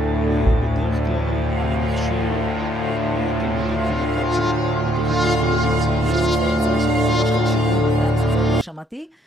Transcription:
Already playing: D2 A2 A3 D4 A4 D5
0.45 D2 A2 F4 F5, taiko

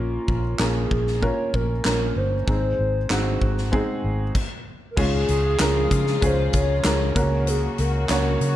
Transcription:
Already playing: A#1 A#3 C#4 F4 A#4
0.28 A#1, kick
0.59 A#1 A#3 C#4 F4 G#4 A#4, snare, clap
0.91 A#1, kick
1.07 snare
1.21 A#3 C#4 F4 A#4 C#5, kick
1.54 A#1 A#4, kick
1.84 A#1 A#3 C#4 F4 A#4, snare, clap
2.16 G1 C5
2.47 G#1 G#3 C4 D#4 G#4, kick
2.79 G#1
3.09 G#1 G#3 C4 D#4 F#4, snare, clap
3.42 G#1, kick
3.58 snare
3.72 G#3 C4 D#4 G#4, kick
4.04 G#1
4.35 kick, crash
4.91 A#4
4.97 C#2 G#2 C#3 F3 G#3 C#4 F4 G#4, kick, crash
5.28 C#2 G#4, closed hi-hat
5.59 C#2 G#3 C#4 F4 A#4, snare, clap, closed hi-hat
5.91 C#3, kick, clap, closed hi-hat
6.07 snare
6.21 C#2 G#3 C#4 F4 G#4 C5, kick, closed hi-hat
6.53 C#2 C#5, kick, closed hi-hat
6.84 C#2 G#3 C#4 F4 A#4, snare, clap, closed hi-hat
7.15 C#2 C#3 F#3 A#3 C#4 F#4 A#4, kick, closed hi-hat
7.47 G#4, closed hi-hat
7.78 C#2 A#4, closed hi-hat
8.09 C#2 A#3 C#4 F#4 C#5, snare, clap, closed hi-hat
8.41 C#3, closed hi-hat

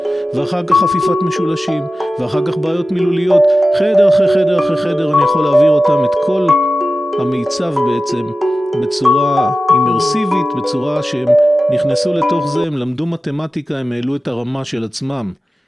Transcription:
Already playing: F4 C#5 F5
0.05 G#4
0.37 F4
0.70 E4 C#6
1.03 F#4
1.36 A4
1.68 E5
2.00 A4 A5
2.33 F#4
2.66 E4
2.99 F#4
3.30 D5 A5
3.62 E5
3.94 D5
4.27 F#4
4.58 D4 D6
4.90 A4
5.13 C#6
5.21 B4 B5
5.53 D5
5.84 B4 B5
6.16 A4
6.48 C#4 C#6
6.81 F4
7.13 G#4
7.46 C#5
7.76 G#4 B5
8.09 F4
8.41 F#4 A5
8.73 G#4
9.04 A4 C#6
9.37 F#5
9.69 A4 C#6
10.00 G#4
10.31 D4 B5
10.64 B4
10.96 C#5
11.27 D5
11.59 C#5
11.91 B4
12.22 D4 B5
12.55 G#4

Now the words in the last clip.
ואחר כך חפיפת משולשים, ואחר כך בעיות מילוליות, חדר אחרי חדר אחרי חדר, אני יכול להעביר אותם את כל המיצב בעצם בצורה אימרסיבית, בצורה שהם נכנסו לתוך זה, הם למדו מתמטיקה, הם העלו את הרמה של עצמם.